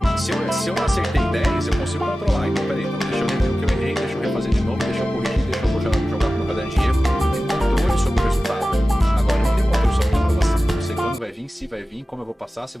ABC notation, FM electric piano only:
X:1
M:4/4
L:1/16
Q:"Swing 16ths" 1/4=107
K:Aphr
V:1 name="FM electric piano"
z16 | z8 z2 [GB]2 [EG] [DF]2 z | z8 z2 g2 f2 e2 | z16 |
z16 |]
V:2 name="FM electric piano" clef=bass
[C,G,A,E]2 [C,G,A,E]6 [D,F,A,E]6 z2 | [D,G,CG]2 [D,G,CG]4 [D,G,B,F]6 z2 [C,G,A,E]2- | [C,G,A,E]2 [C,G,A,E]6 [D,F,A,E]6 z2 | [D,G,CG]2 [^C,D,G,=CG]4 [D,G,B,F]6 z2 [=C,G,A,E]2- |
[C,G,A,E]2 [C,G,A,E]6 [D,F,A,DE]6 z2 |]